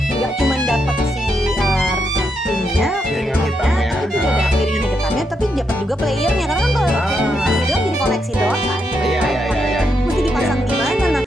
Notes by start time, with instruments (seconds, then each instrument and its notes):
0.00 violin E5
0.09 upright bass B1, steel-string acoustic guitar B2 F#3 A3 D4 F#4, violin D5
0.25 violin F#5, muted upright bass stroke
0.38 upright bass D2, steel-string acoustic guitar B2 F#3 A3 D4 F#4, violin B5
0.57 violin G#5
0.68 upright bass C#2, steel-string acoustic guitar B2 F#3 A3 D4 F#4, violin A5
0.87 violin C#5
0.97 upright bass B1, steel-string acoustic guitar B2 F#3 A3 D4 F#4, violin F#5
1.17 violin A5
1.27 upright bass E1, steel-string acoustic guitar E3 G3 B3 F#4, violin G5
1.46 violin B5
1.57 upright bass F#1, steel-string acoustic guitar E3 G3 B3 F#4, violin D6
1.76 violin C6
1.86 upright bass G1, steel-string acoustic guitar E3 G3 B3 F#4, violin C#6
2.06 violin D6
2.15 upright bass B1, steel-string acoustic guitar E3 G3 B3 F#4, violin B5
2.33 violin A#5, muted upright bass stroke
2.45 upright bass A1, steel-string acoustic guitar C#3 E3 A3 C#4 A4, violin A5
2.65 violin G5
2.74 upright bass E2, steel-string acoustic guitar C#3 E3 A3 C#4 A4, violin F#5
2.91 violin F5, muted upright bass stroke
3.04 upright bass F#2, steel-string acoustic guitar C#3 E3 A3 C#4 A4, violin E5
3.21 violin A4, muted upright bass stroke
3.33 upright bass E2, steel-string acoustic guitar C#3 E3 A3 C#4 A4, violin C#5
3.52 violin F#5
3.63 upright bass D2, steel-string acoustic guitar D3 F#3 A3 C#4 F#4
3.91 upright bass F#2, steel-string acoustic guitar D3 F#3 A3 C#4 F#4
4.11 violin F5
4.21 upright bass C#2, steel-string acoustic guitar D3 F#3 A3 C#4 F#4, violin F#5
4.40 violin E5
4.51 upright bass D2, steel-string acoustic guitar D3 F#3 A3 C#4 F#4, violin D5
4.68 violin C#5
4.80 upright bass G1, steel-string acoustic guitar D3 G3 B3 D4 G4, violin B4
4.99 violin D5
5.10 upright bass A1, steel-string acoustic guitar D3 G3 B3 D4 G4
5.39 upright bass B1, steel-string acoustic guitar D3 G3 B3 D4 G4
5.68 upright bass G1, steel-string acoustic guitar D3 G3 B3 D4 G4
5.98 upright bass A1, steel-string acoustic guitar C#3 E3 A3 C#4 G4
6.17 violin D5
6.28 upright bass B1, steel-string acoustic guitar C#3 E3 A3 C#4 G4, violin E5
6.45 violin F#5
6.57 upright bass C#2, steel-string acoustic guitar C#3 E3 A3 C#4 G4, violin G5
6.76 violin B4
6.86 upright bass E2, steel-string acoustic guitar C#3 E3 A3 C#4 G4, violin E5
7.04 violin G5
7.16 upright bass D2, steel-string acoustic guitar D3 F#3 A3 E4 F#4, violin F#5
7.35 violin A5
7.45 upright bass E2, steel-string acoustic guitar D3 F#3 A3 E4 F#4, violin B5
7.63 violin G5
7.74 upright bass F#2, steel-string acoustic guitar D3 F#3 A3 E4 F#4, violin F#5
7.93 violin D5
8.04 upright bass A2, steel-string acoustic guitar D3 F#3 A3 E4 F#4
8.33 upright bass G2, steel-string acoustic guitar D3 F#3 B3 D4 G4, violin F#4
8.50 steel-string acoustic guitar B3, violin G4
8.63 upright bass F#2, steel-string acoustic guitar D3 F#3 B3 D4 G4
8.79 steel-string acoustic guitar B3, violin G4
8.91 upright bass D2, steel-string acoustic guitar D3 F#3 B3 D4 G4, violin F#4
9.21 upright bass B1, steel-string acoustic guitar D3 F#3 B3 D4 G4, violin D4
9.50 upright bass G1, steel-string acoustic guitar F#3 G3 D4 E4 B4, violin D4
9.79 upright bass F#1, steel-string acoustic guitar D3 G3 D4 E4 B4, violin B3
10.10 upright bass E1, steel-string acoustic guitar D3 G3 D4 E4 B4, violin A3
10.28 steel-string acoustic guitar D3, violin B3
10.39 upright bass G1, steel-string acoustic guitar G3 D4 E4 B4
10.69 upright bass A1, steel-string acoustic guitar C#3 E3 A3 C#4 G4, violin G4
10.86 steel-string acoustic guitar C#4, violin A4
10.98 upright bass B1, steel-string acoustic guitar C#3 E3 A3 C#4 G4